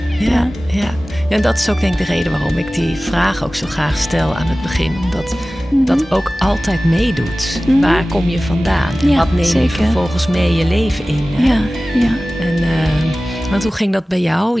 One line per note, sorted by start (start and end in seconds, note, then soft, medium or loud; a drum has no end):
0.00 0.17 D2 medium
0.00 1.11 D3 medium
0.00 1.91 D3 medium
0.00 1.92 F#3 medium
0.00 1.93 A3 medium
0.00 1.93 D4 loud
0.00 0.22 A5 loud
0.25 0.44 D2 medium
0.25 0.82 E3 medium
0.25 kick medium
0.25 ride medium
0.54 0.73 D2 medium
0.54 1.36 A3 medium
0.54 ride medium
0.82 1.01 D2 loud
0.82 1.93 E3 medium
0.82 snare loud
0.82 ride medium
1.10 1.29 D2 medium
1.10 1.94 D4 medium
1.10 ride medium
1.37 1.56 D2 medium
1.37 1.93 A3 medium
1.37 1.65 A5 loud
1.37 ride medium
1.65 1.86 D2 medium
1.65 1.93 F#4 medium
1.65 1.81 D6 medium
1.65 ride medium
1.84 2.77 A5 medium
1.91 2.12 G1 medium
1.91 3.87 G2 loud
1.91 3.87 D3 medium
1.91 3.88 G3 medium
1.91 3.34 G3 medium
1.91 3.88 B3 loud
1.91 kick loud
1.91 ride medium
1.96 3.89 D4 loud
2.22 2.42 G1 medium
2.22 ride medium
2.49 2.69 G1 medium
2.49 3.04 B3 medium
2.49 kick medium
2.49 ride medium
2.78 2.97 G1 medium
2.78 3.61 E4 medium
2.78 3.06 G5 medium
2.78 ride medium
3.06 3.25 G1 loud
3.06 3.90 B3 medium
3.06 snare loud
3.06 ride medium
3.33 3.52 G1 medium
3.33 3.90 B4 medium
3.33 ride medium
3.61 3.80 G1 loud
3.61 3.90 E4 medium
3.61 3.90 E5 medium
3.61 ride medium
3.88 4.09 B1 medium
3.88 6.11 B2 medium
3.88 4.17 B2 medium
3.88 6.12 D#3 medium
3.88 6.13 F#3 medium
3.88 6.13 B3 medium
3.88 kick loud
3.88 snare soft
3.88 ride medium
3.92 6.14 D#4 medium
3.92 4.72 A4 medium
4.16 4.36 B1 medium
4.16 5.58 B2 medium
4.16 ride medium
4.45 4.64 B1 medium
4.45 ride medium
4.74 4.93 B1 medium
4.74 5.30 D#3 medium
4.74 5.02 B4 medium
4.74 kick medium
4.74 ride medium
5.01 5.20 B1 medium
5.01 5.85 B3 medium
5.01 5.57 B4 medium
5.01 ride medium
5.29 5.48 B1 loud
5.29 6.43 D#3 medium
5.29 snare loud
5.29 ride medium
5.58 5.76 B1 loud
5.58 6.43 C#4 medium
5.58 ride medium
5.85 6.04 B1 medium
5.85 6.42 B3 medium
5.85 6.01 D5 medium
5.85 ride medium
6.02 6.16 G5 loud
6.12 6.32 G#1 medium
6.12 6.42 F#4 medium
6.12 6.42 A5 medium
6.12 ride medium
6.41 6.61 A1 medium
6.41 7.24 A2 medium
6.41 7.82 A2 medium
6.41 7.28 E3 medium
6.41 7.27 A3 medium
6.41 7.25 C#4 loud
6.41 7.25 E4 medium
6.41 7.51 A5 loud
6.41 kick loud
6.41 ride loud
6.70 6.89 A1 medium
6.70 ride medium
6.98 7.17 A1 loud
6.98 7.54 E3 medium
6.98 kick medium
6.98 ride loud
7.26 7.45 A1 medium
7.26 8.08 A2 medium
7.26 8.09 E3 medium
7.26 8.09 A3 medium
7.26 8.09 C#4 medium
7.26 8.11 E4 medium
7.26 ride medium
7.54 7.73 A1 medium
7.54 8.69 E3 medium
7.54 snare loud
7.54 ride medium
7.82 8.01 A1 medium
7.82 8.66 C#4 medium
7.82 ride medium
8.09 8.29 A1 medium
8.09 8.64 A2 medium
8.09 8.65 E3 medium
8.09 8.66 A3 medium
8.09 8.65 A3 medium
8.09 8.65 C#4 medium
8.09 8.68 E4 medium
8.09 ride medium
8.37 8.56 C#2 medium
8.37 8.69 E4 medium
8.37 ride medium
8.65 8.85 D2 loud
8.65 9.48 D3 medium
8.65 10.06 D3 medium
8.65 9.49 F#3 medium
8.65 9.49 A3 medium
8.65 9.48 D4 loud
8.65 8.80 A5 medium
8.65 kick loud
8.65 ride medium
8.82 9.36 E5 medium
8.94 9.13 D2 medium
8.94 ride medium
9.22 9.41 D2 loud
9.22 9.77 E3 medium
9.22 kick medium
9.22 ride medium
9.38 9.51 E5 medium
9.49 9.68 D2 medium
9.49 10.32 D3 medium
9.49 10.33 F#3 medium
9.49 10.33 A3 medium
9.49 10.32 D4 medium
9.49 10.60 D5 loud
9.49 ride medium
9.77 9.96 D2 loud
9.77 10.90 E3 medium
9.77 snare loud
9.77 ride medium
10.05 10.24 D2 medium
10.05 10.91 D4 medium
10.05 ride medium
10.33 10.52 D2 medium
10.33 10.88 D3 medium
10.33 10.89 F#3 medium
10.33 10.90 A3 medium
10.33 10.89 A3 medium
10.33 10.90 D4 medium
10.33 ride medium
10.61 10.80 D2 loud
10.61 10.91 F#4 medium
10.61 ride medium
10.90 11.09 G1 medium
10.90 11.72 G2 medium
10.90 11.73 D3 medium
10.90 12.30 G3 medium
10.90 11.73 G3 medium
10.90 11.75 B3 loud
10.90 11.73 D4 loud
10.90 kick loud
10.90 ride loud
11.18 11.37 G1 medium
11.18 ride medium
11.46 11.65 G1 medium
11.46 12.02 B3 medium
11.46 kick medium
11.46 ride loud
11.74 11.93 G1 medium
11.74 12.57 G2 medium
11.74 12.57 D3 medium
11.74 12.57 G3 medium
11.74 12.60 B3 medium
11.74 12.56 D4 medium
11.74 12.57 E4 medium
11.74 11.90 B5 loud
11.74 ride medium
11.90 12.70 A5 loud
12.01 12.21 G1 loud
12.01 13.69 B3 medium
12.01 snare loud
12.01 ride loud
12.29 12.49 G1 medium
12.29 13.69 B4 medium
12.29 ride medium
12.57 12.77 G1 loud
12.57 12.84 G2 medium
12.57 12.85 D3 medium
12.57 12.85 G3 medium
12.57 12.87 B3 medium
12.57 12.86 D4 medium
12.57 12.86 E4 medium
12.57 ride loud
12.74 12.87 G5 medium
12.85 13.05 B1 loud
12.85 13.68 B2 medium
12.85 13.12 B2 medium
12.85 13.69 F#3 loud
12.85 13.69 B3 medium
12.85 13.69 D#4 loud
12.85 13.13 D5 medium
12.85 kick loud
12.85 ride medium
13.13 13.32 B1 medium
13.13 13.69 B2 medium
13.13 13.41 B4 loud
13.13 ride loud
13.41 13.60 B1 medium
13.41 13.69 B4 loud
13.41 ride medium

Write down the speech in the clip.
ja, ja. En dat is ook denk ik de reden waarom ik die vraag ook zo graag stel aan het begin. Omdat mm -hmm. dat ook altijd meedoet. Mm -hmm. Waar kom je vandaan? En wat neem zeker. je vervolgens mee je leven in? Hè? Ja, ja. En, uh, want hoe ging dat bij jou?